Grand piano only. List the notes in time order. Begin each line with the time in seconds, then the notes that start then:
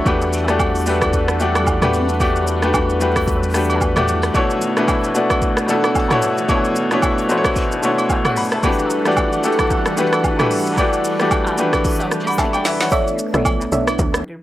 0.05 A3 D4 F#4 G4 B4
0.48 A3 D4 F#4 G4 D5
0.86 A3 D4 F#4 G4 B4
1.39 A3 D4 F#4 G4 D5
1.82 A3 D4 F#4 G4 B4
2.20 A3 D4 F#4 G4 D5
2.62 A3 D4 F#4 G4 B4
3.00 A3 D4 F#4 G4 B4
3.54 A3 D4 F#4 G4 B4
3.96 A3 D4 F#4 G4 D5
4.34 B2 A3 D4 E4 F#4 C#5
4.76 B2 A3 D4 E4 F#4 B4
5.14 B2 A3 D4 E4 F#4 D5
5.68 B2 A3 D4 E4 F#4 A4
6.10 B2 A3 D4 E4 F#4 C#5
6.48 B2 A3 D4 E4 F#4 C#5
6.91 B2 A3 D4 E4 F#4 C#5
7.29 B2 A3 D4 E4 F#4 C5
7.38 C#5
7.82 B2 A3 D4 E4 F#4 C#5
8.26 C#5 F#5
8.37 F#5 B5
8.53 E5 A5
8.63 E3 A3 D4 F#4 G4 B4
9.05 E3 A3 D4 F#4 G4 D5
9.43 E3 A3 D4 F#4 G4 A4
9.97 E3 A3 D4 F#4 G4 B4
10.39 E3 A3 D4 F#4 G4 B4
10.77 E3 A3 D4 F#4 G4 D5
11.19 E3 A3 D4 F#4 G4 D5
11.57 E3 A3 D4 F#4 G4 B4
12.28 F#5 B5
12.39 E5 A5
12.54 D5 G5
12.65 B4 E5
12.81 C#5 F#5